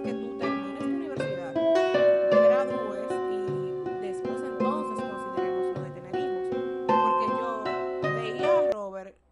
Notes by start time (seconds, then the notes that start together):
Already playing: C#4 G4
0.04 A3 C#5
0.42 C#4 G4
0.80 C#4
1.16 D3 C5
1.55 E4
1.75 F#4
1.94 C4 D5
2.31 A3 C5 D5
2.70 C4
3.10 F#4
3.48 D3
3.86 F#4
4.25 C4
4.60 A3 C5
4.98 C4
5.37 F#4
5.76 D3
6.13 F#4
6.52 C4
6.89 A3 C5 A5
7.28 C4
7.65 F#4 E5
8.02 D3 D#5
8.39 F#4
8.43 D5